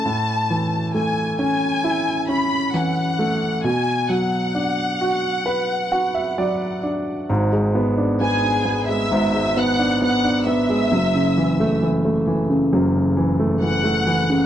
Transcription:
Already playing: violin section A5
0.05 grand piano A2
0.50 grand piano E3
0.94 grand piano A3, violin section G#5
1.39 grand piano C#4, violin section G#5
1.84 grand piano E4
2.29 grand piano C#4, violin section B5
2.74 grand piano E3, violin section F#5
3.19 grand piano A3
3.64 grand piano B2, violin section G#5
4.09 grand piano F#3, violin section F#5
4.55 grand piano D4
5.01 grand piano F#4
5.46 grand piano B4
5.92 grand piano F#4 F#5
6.14 grand piano E5
6.38 grand piano F#3 D5
6.83 grand piano D4
7.29 grand piano G#1 G#2
7.52 grand piano G#3
7.75 grand piano B3
7.98 grand piano D4
8.21 grand piano B3, violin section G#4 G#5
8.43 grand piano D4
8.65 grand piano B3
8.89 grand piano G#3, violin section E5 E6
9.11 grand piano G#1 G#2
9.34 grand piano G#3
9.57 grand piano B3, violin section F#5 F#6
9.79 grand piano D4
10.02 grand piano B3, violin section F#5 F#6
10.24 grand piano D4
10.47 grand piano B3, violin section E5 E6
10.70 grand piano G#3
10.92 grand piano F#1 F#2
11.15 grand piano C#3
11.38 grand piano E3
11.60 grand piano A3
11.82 grand piano E3
12.05 grand piano A3
12.27 grand piano E3
12.50 grand piano C#3
12.73 grand piano F#1 F#2
12.95 grand piano C#3
13.17 grand piano E3
13.40 grand piano A3
13.62 grand piano E3, violin section F#5 F#6
13.84 grand piano A3
14.07 grand piano E3
14.30 grand piano C#3

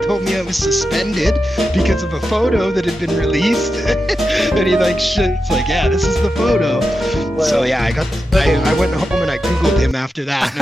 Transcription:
Already playing: upright bass G1, grand piano G3 A#3 C#4 E4 A#4
0.26 snare, hi-hat pedal
0.47 snare
0.59 upright bass F1, grand piano G4, brush sweep, kick
0.81 grand piano A#4
0.91 snare, hi-hat pedal
1.12 snare
1.20 grand piano C#5
1.25 upright bass C2, grand piano D5, brush sweep, kick
1.57 grand piano D#5, snare, hi-hat pedal
1.69 upright bass D#2
1.78 upright bass C#2, grand piano A3 C4 E4 F4 D5, snare
1.90 upright bass D2, grand piano C5, brush sweep, kick
2.22 grand piano B4, snare, hi-hat pedal
2.43 grand piano A#3 B3 D#4 F4 A4
2.55 upright bass G1, grand piano A#4, brush sweep, kick
2.87 snare, hi-hat pedal
3.08 grand piano A#3 D4 D#4 G4, snare
3.20 upright bass C2, grand piano G4, brush sweep, kick
3.42 grand piano A#4
3.52 grand piano A#3 D4 D#4 G4, snare, hi-hat pedal
3.73 snare
3.85 upright bass G1, grand piano D5, brush sweep, kick
4.18 grand piano D#5, snare, hi-hat pedal
4.39 upright bass E1, grand piano D5, snare
4.51 upright bass F1, grand piano G#3 C4 D#4 G4 C5, brush sweep, kick
4.72 grand piano D#5
4.84 snare, hi-hat pedal
5.17 upright bass E1, grand piano F#5, brush sweep, kick
5.50 grand piano G#5, snare, hi-hat pedal
5.70 grand piano F#5
5.83 upright bass D#2, grand piano G4, brush sweep, kick
6.03 grand piano A#4, kick
6.15 upright bass D2, snare, hi-hat pedal
6.36 grand piano G3 A#3 D4 F4, snare
6.48 upright bass A#1, grand piano D5, brush sweep, kick
6.68 grand piano G3 A#3 D4 F4
6.81 upright bass F1, grand piano D#5, snare, hi-hat pedal
7.00 grand piano A#4, snare
7.14 upright bass F#1, grand piano G#3 A#3 C#4 E4, brush sweep, kick
7.46 snare, hi-hat pedal
7.79 upright bass A#1, mid tom
7.90 floor tom
8.01 snare
8.12 snare, hi-hat pedal
8.32 upright bass F#2, kick, crash
8.45 upright bass B1, grand piano F#3 A#3 C#4 D#4 G#4, brush sweep, kick
8.64 grand piano A#4, snare, ride
8.77 upright bass C2, hi-hat pedal
8.98 snare
9.10 upright bass F#1, grand piano C#5, brush sweep, kick
9.43 upright bass C#2, grand piano B4, snare, hi-hat pedal
9.55 snare
9.64 grand piano G3 A#3 D4 G4, snare
9.75 upright bass C2, grand piano A#4, brush sweep, kick

